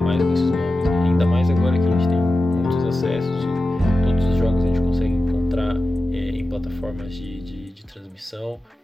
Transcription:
Already playing: upright bass F2, steel-string acoustic guitar F2 C3 F3 A3 C4
0.19 steel-string acoustic guitar A4
0.53 steel-string acoustic guitar C4
0.85 upright bass F2, steel-string acoustic guitar F2
1.21 steel-string acoustic guitar C4
1.56 steel-string acoustic guitar A3
1.91 steel-string acoustic guitar F3
2.64 steel-string acoustic guitar C3
3.03 steel-string acoustic guitar A4
3.41 steel-string acoustic guitar C4
3.79 upright bass F1, steel-string acoustic guitar F2 F3
3.84 steel-string acoustic guitar A3 C4
3.88 steel-string acoustic guitar A4

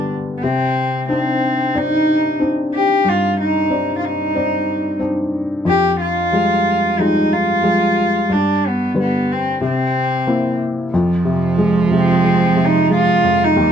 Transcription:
Already playing: felt piano G2 D3 G3 B3 B4
0.38 cello B3
0.43 felt piano C3, cello C4
1.09 felt piano C4 D4 D#4, cello C4
1.75 felt piano C4 D#4 D5, cello D#4
2.40 felt piano C4 D4 D#4
2.75 cello G4
3.04 felt piano G2, cello F4
3.40 cello D#4
3.70 felt piano C4 D#4 D5
3.98 cello F4
4.05 cello D#4
4.35 felt piano C4 D#4 D5
4.99 felt piano C4 D4 D#4
5.65 felt piano F2, cello G4
6.01 cello F4
6.32 felt piano F3 G3 G#3
6.98 felt piano F3 G3 G#3, cello D#4
7.32 cello F4
7.63 felt piano F3 G3 G#3
8.29 felt piano G2, cello D4
8.67 cello B3
8.94 felt piano D3 G3 B4
9.00 cello B3
9.32 cello C4
9.61 felt piano C3
9.66 cello C4
10.27 felt piano A#3 C4 E4
10.93 felt piano F2, cello F3
11.25 felt piano C3
11.58 felt piano G#3
11.91 felt piano C3
11.98 cello C4
12.24 felt piano G#3
12.56 felt piano C3
12.64 cello D#4
12.89 felt piano G#3
12.94 cello F4
13.24 felt piano F2
13.43 cello D#4
13.55 felt piano D#2, cello G3

